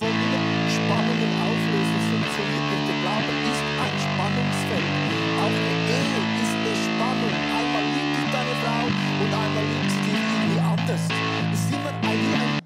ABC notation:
X:1
M:4/4
L:1/8
Q:1/4=95
K:Dlyd
V:1 name="Distorted electric guitar" clef=bass
[A,,E,A,]3 [A,,E,A,]4 [D,A,D]- | [D,A,D]2 [D,A,D]2 [=G,,D,=G,]3 [G,,D,G,] | [A,,E,A,]3 [A,,E,A,]4 [D,A,D]- | [D,A,D]2 [D,A,D]2 [=G,,D,=G,]3 [G,,D,G,] |
[A,,E,A,] [A,,E,] [A,,E,] [A,,E,A,] [A,,E,] [A,,E,] [A,,E,A,] [D,A,D] |]